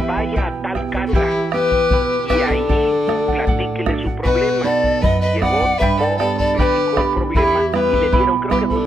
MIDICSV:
0, 0, Header, 1, 6, 480
1, 0, Start_track
1, 0, Key_signature, 1, "minor"
1, 0, Tempo, 775194
1, 712, Time_signature, 2, 2, 24, 8
1, 5482, End_track
2, 0, Start_track
2, 0, Title_t, "Charango"
2, 0, Program_c, 0, 24
2, 0, Note_on_c, 0, 64, 54
2, 0, Note_on_c, 0, 71, 53
2, 0, Note_on_c, 0, 76, 53
2, 0, Note_on_c, 0, 79, 59
2, 102, Note_off_c, 0, 79, 0
2, 107, Note_off_c, 0, 71, 0
2, 109, Note_off_c, 0, 76, 0
2, 109, Note_on_c, 0, 79, 50
2, 110, Note_off_c, 0, 64, 0
2, 114, Note_on_c, 0, 71, 48
2, 118, Note_on_c, 0, 64, 43
2, 222, Note_off_c, 0, 64, 0
2, 226, Note_off_c, 0, 71, 0
2, 226, Note_on_c, 0, 76, 74
2, 227, Note_off_c, 0, 79, 0
2, 227, Note_on_c, 0, 67, 70
2, 229, Note_on_c, 0, 64, 76
2, 233, Note_on_c, 0, 71, 82
2, 234, Note_on_c, 0, 79, 78
2, 462, Note_off_c, 0, 76, 0
2, 465, Note_off_c, 0, 64, 0
2, 466, Note_off_c, 0, 79, 0
2, 467, Note_off_c, 0, 71, 0
2, 469, Note_off_c, 0, 67, 0
2, 469, Note_on_c, 0, 76, 62
2, 472, Note_on_c, 0, 64, 61
2, 474, Note_on_c, 0, 71, 65
2, 474, Note_on_c, 0, 79, 69
2, 577, Note_off_c, 0, 79, 0
2, 585, Note_on_c, 0, 79, 50
2, 586, Note_off_c, 0, 71, 0
2, 590, Note_off_c, 0, 76, 0
2, 591, Note_off_c, 0, 64, 0
2, 594, Note_on_c, 0, 71, 49
2, 598, Note_on_c, 0, 64, 43
2, 708, Note_off_c, 0, 64, 0
2, 708, Note_off_c, 0, 71, 0
2, 708, Note_off_c, 0, 79, 0
2, 711, Note_on_c, 0, 67, 75
2, 714, Note_on_c, 0, 76, 76
2, 715, Note_on_c, 0, 64, 81
2, 715, Note_on_c, 0, 71, 78
2, 716, Note_on_c, 0, 79, 85
2, 946, Note_off_c, 0, 76, 0
2, 951, Note_off_c, 0, 64, 0
2, 952, Note_off_c, 0, 67, 0
2, 952, Note_off_c, 0, 71, 0
2, 952, Note_off_c, 0, 79, 0
2, 953, Note_on_c, 0, 76, 56
2, 958, Note_on_c, 0, 64, 60
2, 959, Note_on_c, 0, 71, 61
2, 959, Note_on_c, 0, 79, 70
2, 1063, Note_off_c, 0, 79, 0
2, 1067, Note_off_c, 0, 71, 0
2, 1070, Note_on_c, 0, 79, 51
2, 1071, Note_off_c, 0, 64, 0
2, 1073, Note_off_c, 0, 76, 0
2, 1074, Note_on_c, 0, 71, 44
2, 1079, Note_on_c, 0, 64, 42
2, 1188, Note_off_c, 0, 64, 0
2, 1188, Note_off_c, 0, 79, 0
2, 1189, Note_off_c, 0, 71, 0
2, 1189, Note_on_c, 0, 67, 71
2, 1190, Note_on_c, 0, 76, 72
2, 1195, Note_on_c, 0, 79, 80
2, 1196, Note_on_c, 0, 64, 76
2, 1196, Note_on_c, 0, 71, 78
2, 1423, Note_off_c, 0, 76, 0
2, 1427, Note_off_c, 0, 64, 0
2, 1430, Note_off_c, 0, 71, 0
2, 1430, Note_on_c, 0, 76, 57
2, 1431, Note_off_c, 0, 67, 0
2, 1434, Note_off_c, 0, 79, 0
2, 1435, Note_on_c, 0, 64, 65
2, 1438, Note_on_c, 0, 71, 60
2, 1441, Note_on_c, 0, 79, 69
2, 1544, Note_off_c, 0, 79, 0
2, 1549, Note_off_c, 0, 71, 0
2, 1551, Note_off_c, 0, 76, 0
2, 1552, Note_on_c, 0, 79, 55
2, 1554, Note_off_c, 0, 64, 0
2, 1557, Note_on_c, 0, 71, 47
2, 1561, Note_on_c, 0, 64, 39
2, 1663, Note_off_c, 0, 71, 0
2, 1665, Note_on_c, 0, 69, 78
2, 1670, Note_on_c, 0, 74, 78
2, 1671, Note_off_c, 0, 79, 0
2, 1673, Note_on_c, 0, 78, 82
2, 1677, Note_off_c, 0, 64, 0
2, 1905, Note_off_c, 0, 69, 0
2, 1909, Note_off_c, 0, 74, 0
2, 1913, Note_off_c, 0, 78, 0
2, 1913, Note_on_c, 0, 69, 54
2, 1916, Note_on_c, 0, 74, 60
2, 1921, Note_on_c, 0, 78, 62
2, 2023, Note_off_c, 0, 78, 0
2, 2030, Note_on_c, 0, 78, 56
2, 2031, Note_off_c, 0, 74, 0
2, 2033, Note_off_c, 0, 69, 0
2, 2039, Note_on_c, 0, 74, 43
2, 2145, Note_off_c, 0, 74, 0
2, 2148, Note_on_c, 0, 69, 76
2, 2149, Note_off_c, 0, 78, 0
2, 2154, Note_on_c, 0, 74, 88
2, 2157, Note_on_c, 0, 78, 96
2, 2386, Note_off_c, 0, 69, 0
2, 2394, Note_off_c, 0, 74, 0
2, 2394, Note_on_c, 0, 69, 67
2, 2395, Note_off_c, 0, 78, 0
2, 2400, Note_on_c, 0, 74, 72
2, 2404, Note_on_c, 0, 78, 67
2, 2511, Note_off_c, 0, 78, 0
2, 2513, Note_off_c, 0, 69, 0
2, 2517, Note_off_c, 0, 74, 0
2, 2518, Note_on_c, 0, 78, 48
2, 2526, Note_on_c, 0, 74, 40
2, 2636, Note_off_c, 0, 78, 0
2, 2636, Note_on_c, 0, 71, 75
2, 2637, Note_off_c, 0, 74, 0
2, 2639, Note_on_c, 0, 75, 85
2, 2644, Note_on_c, 0, 78, 89
2, 2869, Note_off_c, 0, 71, 0
2, 2874, Note_off_c, 0, 75, 0
2, 2877, Note_on_c, 0, 71, 55
2, 2878, Note_off_c, 0, 78, 0
2, 2881, Note_on_c, 0, 75, 68
2, 2886, Note_on_c, 0, 78, 64
2, 2994, Note_off_c, 0, 78, 0
2, 2995, Note_off_c, 0, 71, 0
2, 2997, Note_off_c, 0, 75, 0
2, 3002, Note_on_c, 0, 78, 57
2, 3010, Note_on_c, 0, 75, 39
2, 3115, Note_off_c, 0, 75, 0
2, 3117, Note_off_c, 0, 78, 0
2, 3121, Note_on_c, 0, 71, 78
2, 3123, Note_on_c, 0, 75, 85
2, 3130, Note_on_c, 0, 78, 84
2, 3349, Note_off_c, 0, 71, 0
2, 3355, Note_off_c, 0, 75, 0
2, 3356, Note_on_c, 0, 71, 63
2, 3358, Note_off_c, 0, 78, 0
2, 3362, Note_on_c, 0, 75, 62
2, 3365, Note_on_c, 0, 78, 66
2, 3474, Note_off_c, 0, 71, 0
2, 3475, Note_off_c, 0, 78, 0
2, 3477, Note_off_c, 0, 75, 0
2, 3483, Note_on_c, 0, 78, 54
2, 3493, Note_on_c, 0, 75, 41
2, 3597, Note_off_c, 0, 78, 0
2, 3602, Note_off_c, 0, 75, 0
2, 3603, Note_on_c, 0, 67, 73
2, 3604, Note_on_c, 0, 79, 80
2, 3605, Note_on_c, 0, 71, 85
2, 3605, Note_on_c, 0, 74, 85
2, 3610, Note_on_c, 0, 83, 87
2, 3831, Note_off_c, 0, 79, 0
2, 3834, Note_off_c, 0, 71, 0
2, 3837, Note_off_c, 0, 67, 0
2, 3837, Note_off_c, 0, 74, 0
2, 3838, Note_off_c, 0, 83, 0
2, 3838, Note_on_c, 0, 79, 62
2, 3841, Note_on_c, 0, 71, 62
2, 3844, Note_on_c, 0, 74, 65
2, 3845, Note_on_c, 0, 83, 65
2, 3948, Note_off_c, 0, 83, 0
2, 3954, Note_off_c, 0, 74, 0
2, 3955, Note_off_c, 0, 79, 0
2, 3955, Note_on_c, 0, 83, 48
2, 3956, Note_off_c, 0, 71, 0
2, 3961, Note_on_c, 0, 74, 44
2, 3965, Note_on_c, 0, 71, 43
2, 4073, Note_off_c, 0, 83, 0
2, 4076, Note_off_c, 0, 74, 0
2, 4078, Note_off_c, 0, 71, 0
2, 4080, Note_on_c, 0, 67, 75
2, 4081, Note_on_c, 0, 79, 76
2, 4084, Note_on_c, 0, 71, 75
2, 4084, Note_on_c, 0, 74, 73
2, 4084, Note_on_c, 0, 83, 86
2, 4304, Note_off_c, 0, 79, 0
2, 4309, Note_off_c, 0, 71, 0
2, 4312, Note_on_c, 0, 79, 58
2, 4313, Note_off_c, 0, 74, 0
2, 4313, Note_off_c, 0, 83, 0
2, 4315, Note_off_c, 0, 67, 0
2, 4316, Note_on_c, 0, 71, 62
2, 4320, Note_on_c, 0, 74, 63
2, 4320, Note_on_c, 0, 83, 69
2, 4430, Note_off_c, 0, 83, 0
2, 4431, Note_off_c, 0, 79, 0
2, 4433, Note_off_c, 0, 71, 0
2, 4435, Note_off_c, 0, 74, 0
2, 4437, Note_on_c, 0, 83, 52
2, 4443, Note_on_c, 0, 74, 47
2, 4445, Note_on_c, 0, 71, 43
2, 4548, Note_off_c, 0, 71, 0
2, 4554, Note_off_c, 0, 83, 0
2, 4556, Note_off_c, 0, 74, 0
2, 4556, Note_on_c, 0, 71, 73
2, 4559, Note_on_c, 0, 76, 75
2, 4559, Note_on_c, 0, 79, 73
2, 4560, Note_on_c, 0, 64, 80
2, 4561, Note_on_c, 0, 83, 80
2, 4788, Note_off_c, 0, 79, 0
2, 4791, Note_off_c, 0, 64, 0
2, 4792, Note_off_c, 0, 71, 0
2, 4794, Note_off_c, 0, 76, 0
2, 4795, Note_off_c, 0, 83, 0
2, 4796, Note_on_c, 0, 79, 55
2, 4798, Note_on_c, 0, 64, 61
2, 4802, Note_on_c, 0, 76, 66
2, 4802, Note_on_c, 0, 83, 62
2, 4904, Note_off_c, 0, 83, 0
2, 4908, Note_off_c, 0, 76, 0
2, 4912, Note_on_c, 0, 83, 52
2, 4913, Note_off_c, 0, 79, 0
2, 4914, Note_off_c, 0, 64, 0
2, 4915, Note_on_c, 0, 76, 46
2, 4920, Note_on_c, 0, 64, 39
2, 5024, Note_off_c, 0, 64, 0
2, 5025, Note_off_c, 0, 76, 0
2, 5028, Note_off_c, 0, 83, 0
2, 5030, Note_on_c, 0, 71, 74
2, 5031, Note_on_c, 0, 64, 84
2, 5031, Note_on_c, 0, 79, 75
2, 5032, Note_on_c, 0, 76, 74
2, 5035, Note_on_c, 0, 83, 86
2, 5256, Note_off_c, 0, 79, 0
2, 5261, Note_off_c, 0, 64, 0
2, 5264, Note_on_c, 0, 79, 58
2, 5265, Note_off_c, 0, 76, 0
2, 5266, Note_off_c, 0, 83, 0
2, 5269, Note_off_c, 0, 71, 0
2, 5269, Note_on_c, 0, 64, 60
2, 5272, Note_on_c, 0, 76, 61
2, 5273, Note_on_c, 0, 83, 72
2, 5379, Note_off_c, 0, 83, 0
2, 5384, Note_off_c, 0, 76, 0
2, 5386, Note_off_c, 0, 79, 0
2, 5386, Note_on_c, 0, 83, 55
2, 5388, Note_off_c, 0, 64, 0
2, 5391, Note_on_c, 0, 76, 47
2, 5396, Note_on_c, 0, 64, 41
2, 5482, Note_off_c, 0, 64, 0
2, 5482, Note_off_c, 0, 76, 0
2, 5482, Note_off_c, 0, 83, 0
2, 5482, End_track
3, 0, Start_track
3, 0, Title_t, "Pan flute"
3, 0, Program_c, 1, 75
3, 0, Note_on_c, 1, 76, 86
3, 231, Note_off_c, 1, 76, 0
3, 664, Note_on_c, 1, 69, 61
3, 704, Note_on_c, 1, 67, 77
3, 713, Note_off_c, 1, 69, 0
3, 941, Note_off_c, 1, 67, 0
3, 945, Note_on_c, 1, 71, 106
3, 1404, Note_off_c, 1, 71, 0
3, 1414, Note_on_c, 1, 71, 90
3, 1531, Note_on_c, 1, 69, 90
3, 1540, Note_off_c, 1, 71, 0
3, 2382, Note_off_c, 1, 69, 0
3, 2627, Note_on_c, 1, 71, 93
3, 2871, Note_on_c, 1, 74, 104
3, 2880, Note_off_c, 1, 71, 0
3, 3109, Note_on_c, 1, 75, 90
3, 3118, Note_off_c, 1, 74, 0
3, 3222, Note_off_c, 1, 75, 0
3, 3226, Note_on_c, 1, 75, 88
3, 3341, Note_off_c, 1, 75, 0
3, 3347, Note_on_c, 1, 78, 106
3, 3585, Note_on_c, 1, 76, 98
3, 3594, Note_off_c, 1, 78, 0
3, 3708, Note_on_c, 1, 74, 88
3, 3717, Note_off_c, 1, 76, 0
3, 3830, Note_off_c, 1, 74, 0
3, 3833, Note_on_c, 1, 74, 100
3, 3944, Note_off_c, 1, 74, 0
3, 3957, Note_on_c, 1, 74, 88
3, 4066, Note_off_c, 1, 74, 0
3, 4085, Note_on_c, 1, 71, 84
3, 4413, Note_off_c, 1, 71, 0
3, 4561, Note_on_c, 1, 67, 76
3, 4779, Note_off_c, 1, 67, 0
3, 4794, Note_on_c, 1, 71, 90
3, 5081, Note_off_c, 1, 71, 0
3, 5271, Note_on_c, 1, 71, 78
3, 5308, Note_off_c, 1, 71, 0
3, 5390, Note_on_c, 1, 69, 86
3, 5482, Note_off_c, 1, 69, 0
3, 5482, End_track
4, 0, Start_track
4, 0, Title_t, "Fiddle"
4, 0, Program_c, 2, 110
4, 0, Note_on_c, 2, 71, 70
4, 232, Note_off_c, 2, 71, 0
4, 671, Note_on_c, 2, 66, 50
4, 702, Note_on_c, 2, 64, 79
4, 712, Note_off_c, 2, 66, 0
4, 935, Note_off_c, 2, 64, 0
4, 939, Note_on_c, 2, 67, 82
4, 1401, Note_off_c, 2, 67, 0
4, 1411, Note_on_c, 2, 67, 82
4, 1533, Note_on_c, 2, 62, 76
4, 1543, Note_off_c, 2, 67, 0
4, 2383, Note_off_c, 2, 62, 0
4, 2625, Note_on_c, 2, 66, 80
4, 2877, Note_on_c, 2, 69, 76
4, 2886, Note_off_c, 2, 66, 0
4, 3108, Note_on_c, 2, 71, 80
4, 3118, Note_off_c, 2, 69, 0
4, 3218, Note_off_c, 2, 71, 0
4, 3222, Note_on_c, 2, 71, 72
4, 3338, Note_off_c, 2, 71, 0
4, 3348, Note_on_c, 2, 74, 94
4, 3577, Note_on_c, 2, 71, 87
4, 3586, Note_off_c, 2, 74, 0
4, 3703, Note_on_c, 2, 69, 78
4, 3712, Note_off_c, 2, 71, 0
4, 3816, Note_off_c, 2, 69, 0
4, 3820, Note_on_c, 2, 69, 76
4, 3937, Note_off_c, 2, 69, 0
4, 3944, Note_on_c, 2, 69, 76
4, 4056, Note_off_c, 2, 69, 0
4, 4059, Note_on_c, 2, 67, 81
4, 4400, Note_off_c, 2, 67, 0
4, 4545, Note_on_c, 2, 64, 73
4, 4770, Note_off_c, 2, 64, 0
4, 4788, Note_on_c, 2, 67, 69
4, 5078, Note_off_c, 2, 67, 0
4, 5274, Note_on_c, 2, 67, 74
4, 5327, Note_off_c, 2, 67, 0
4, 5402, Note_on_c, 2, 62, 68
4, 5482, Note_off_c, 2, 62, 0
4, 5482, End_track
5, 0, Start_track
5, 0, Title_t, "Nylon-string guitar"
5, 0, Program_c, 3, 24
5, 0, Note_on_c, 3, 52, 62
5, 0, Note_on_c, 3, 59, 48
5, 0, Note_on_c, 3, 64, 44
5, 0, Note_on_c, 3, 67, 51
5, 209, Note_off_c, 3, 52, 0
5, 222, Note_on_c, 3, 47, 61
5, 370, Note_off_c, 3, 59, 0
5, 373, Note_off_c, 3, 64, 0
5, 373, Note_off_c, 3, 67, 0
5, 465, Note_on_c, 3, 59, 43
5, 469, Note_on_c, 3, 64, 41
5, 473, Note_on_c, 3, 67, 46
5, 660, Note_off_c, 3, 59, 0
5, 662, Note_off_c, 3, 64, 0
5, 665, Note_off_c, 3, 67, 0
5, 693, Note_off_c, 3, 47, 0
5, 711, Note_on_c, 3, 52, 67
5, 949, Note_on_c, 3, 59, 50
5, 952, Note_on_c, 3, 64, 45
5, 954, Note_on_c, 3, 67, 54
5, 1178, Note_off_c, 3, 52, 0
5, 1184, Note_on_c, 3, 47, 65
5, 1335, Note_off_c, 3, 59, 0
5, 1336, Note_off_c, 3, 64, 0
5, 1338, Note_off_c, 3, 67, 0
5, 1421, Note_on_c, 3, 59, 46
5, 1424, Note_on_c, 3, 64, 45
5, 1428, Note_on_c, 3, 67, 52
5, 1618, Note_off_c, 3, 59, 0
5, 1620, Note_off_c, 3, 64, 0
5, 1621, Note_off_c, 3, 67, 0
5, 1654, Note_off_c, 3, 47, 0
5, 1668, Note_on_c, 3, 50, 65
5, 1902, Note_on_c, 3, 57, 52
5, 1906, Note_on_c, 3, 62, 49
5, 1910, Note_on_c, 3, 66, 55
5, 2136, Note_off_c, 3, 50, 0
5, 2148, Note_on_c, 3, 45, 65
5, 2291, Note_off_c, 3, 57, 0
5, 2293, Note_off_c, 3, 62, 0
5, 2294, Note_off_c, 3, 66, 0
5, 2389, Note_on_c, 3, 57, 46
5, 2393, Note_on_c, 3, 66, 55
5, 2395, Note_on_c, 3, 62, 47
5, 2583, Note_off_c, 3, 57, 0
5, 2584, Note_off_c, 3, 62, 0
5, 2585, Note_off_c, 3, 66, 0
5, 2616, Note_off_c, 3, 45, 0
5, 2636, Note_on_c, 3, 47, 69
5, 2870, Note_on_c, 3, 59, 51
5, 2873, Note_on_c, 3, 63, 47
5, 2878, Note_on_c, 3, 66, 58
5, 3100, Note_off_c, 3, 47, 0
5, 3105, Note_on_c, 3, 42, 68
5, 3255, Note_off_c, 3, 59, 0
5, 3257, Note_off_c, 3, 63, 0
5, 3259, Note_off_c, 3, 66, 0
5, 3347, Note_on_c, 3, 59, 46
5, 3353, Note_on_c, 3, 63, 47
5, 3354, Note_on_c, 3, 66, 52
5, 3541, Note_off_c, 3, 59, 0
5, 3544, Note_off_c, 3, 66, 0
5, 3545, Note_off_c, 3, 63, 0
5, 3574, Note_off_c, 3, 42, 0
5, 3596, Note_on_c, 3, 43, 71
5, 3831, Note_on_c, 3, 59, 49
5, 3835, Note_on_c, 3, 62, 46
5, 3840, Note_on_c, 3, 67, 54
5, 4059, Note_off_c, 3, 43, 0
5, 4072, Note_on_c, 3, 50, 67
5, 4215, Note_off_c, 3, 59, 0
5, 4217, Note_off_c, 3, 62, 0
5, 4220, Note_off_c, 3, 67, 0
5, 4309, Note_on_c, 3, 59, 45
5, 4310, Note_on_c, 3, 62, 45
5, 4313, Note_on_c, 3, 67, 55
5, 4501, Note_off_c, 3, 59, 0
5, 4502, Note_off_c, 3, 62, 0
5, 4504, Note_off_c, 3, 67, 0
5, 4537, Note_off_c, 3, 50, 0
5, 4554, Note_on_c, 3, 40, 68
5, 4784, Note_on_c, 3, 55, 47
5, 4788, Note_on_c, 3, 59, 45
5, 4790, Note_on_c, 3, 64, 57
5, 5017, Note_off_c, 3, 40, 0
5, 5030, Note_on_c, 3, 47, 63
5, 5170, Note_off_c, 3, 55, 0
5, 5171, Note_off_c, 3, 59, 0
5, 5173, Note_off_c, 3, 64, 0
5, 5261, Note_on_c, 3, 55, 49
5, 5262, Note_on_c, 3, 59, 47
5, 5264, Note_on_c, 3, 64, 54
5, 5456, Note_off_c, 3, 55, 0
5, 5456, Note_off_c, 3, 59, 0
5, 5456, Note_off_c, 3, 64, 0
5, 5482, Note_off_c, 3, 47, 0
5, 5482, End_track
6, 0, Start_track
6, 0, Title_t, "Bombo"
6, 104, Note_on_c, 9, 43, 49
6, 166, Note_off_c, 9, 43, 0
6, 225, Note_on_c, 9, 43, 68
6, 287, Note_off_c, 9, 43, 0
6, 465, Note_on_c, 9, 37, 44
6, 465, Note_on_c, 9, 43, 41
6, 527, Note_off_c, 9, 37, 0
6, 527, Note_off_c, 9, 43, 0
6, 581, Note_on_c, 9, 43, 44
6, 643, Note_off_c, 9, 43, 0
6, 700, Note_on_c, 9, 43, 85
6, 762, Note_off_c, 9, 43, 0
6, 941, Note_on_c, 9, 37, 63
6, 1003, Note_off_c, 9, 37, 0
6, 1062, Note_on_c, 9, 43, 59
6, 1124, Note_off_c, 9, 43, 0
6, 1180, Note_on_c, 9, 43, 83
6, 1242, Note_off_c, 9, 43, 0
6, 1425, Note_on_c, 9, 37, 58
6, 1425, Note_on_c, 9, 43, 61
6, 1487, Note_off_c, 9, 37, 0
6, 1487, Note_off_c, 9, 43, 0
6, 1549, Note_on_c, 9, 43, 60
6, 1611, Note_off_c, 9, 43, 0
6, 1669, Note_on_c, 9, 43, 74
6, 1731, Note_off_c, 9, 43, 0
6, 1913, Note_on_c, 9, 37, 59
6, 1975, Note_off_c, 9, 37, 0
6, 2032, Note_on_c, 9, 43, 54
6, 2094, Note_off_c, 9, 43, 0
6, 2150, Note_on_c, 9, 43, 74
6, 2212, Note_off_c, 9, 43, 0
6, 2392, Note_on_c, 9, 37, 57
6, 2392, Note_on_c, 9, 43, 58
6, 2454, Note_off_c, 9, 37, 0
6, 2454, Note_off_c, 9, 43, 0
6, 2512, Note_on_c, 9, 43, 57
6, 2574, Note_off_c, 9, 43, 0
6, 2634, Note_on_c, 9, 43, 67
6, 2695, Note_off_c, 9, 43, 0
6, 2995, Note_on_c, 9, 43, 51
6, 3057, Note_off_c, 9, 43, 0
6, 3116, Note_on_c, 9, 43, 76
6, 3178, Note_off_c, 9, 43, 0
6, 3356, Note_on_c, 9, 37, 52
6, 3356, Note_on_c, 9, 43, 51
6, 3418, Note_off_c, 9, 37, 0
6, 3418, Note_off_c, 9, 43, 0
6, 3477, Note_on_c, 9, 43, 50
6, 3539, Note_off_c, 9, 43, 0
6, 3599, Note_on_c, 9, 43, 66
6, 3661, Note_off_c, 9, 43, 0
6, 3839, Note_on_c, 9, 37, 53
6, 3901, Note_off_c, 9, 37, 0
6, 3962, Note_on_c, 9, 43, 53
6, 4023, Note_off_c, 9, 43, 0
6, 4078, Note_on_c, 9, 43, 78
6, 4140, Note_off_c, 9, 43, 0
6, 4316, Note_on_c, 9, 37, 61
6, 4316, Note_on_c, 9, 43, 58
6, 4378, Note_off_c, 9, 37, 0
6, 4378, Note_off_c, 9, 43, 0
6, 4437, Note_on_c, 9, 43, 65
6, 4498, Note_off_c, 9, 43, 0
6, 4551, Note_on_c, 9, 43, 75
6, 4613, Note_off_c, 9, 43, 0
6, 4790, Note_on_c, 9, 37, 59
6, 4852, Note_off_c, 9, 37, 0
6, 4912, Note_on_c, 9, 43, 59
6, 4974, Note_off_c, 9, 43, 0
6, 5033, Note_on_c, 9, 43, 83
6, 5095, Note_off_c, 9, 43, 0
6, 5271, Note_on_c, 9, 37, 55
6, 5271, Note_on_c, 9, 43, 56
6, 5333, Note_off_c, 9, 37, 0
6, 5333, Note_off_c, 9, 43, 0
6, 5389, Note_on_c, 9, 43, 57
6, 5451, Note_off_c, 9, 43, 0
6, 5482, End_track
0, 0, End_of_file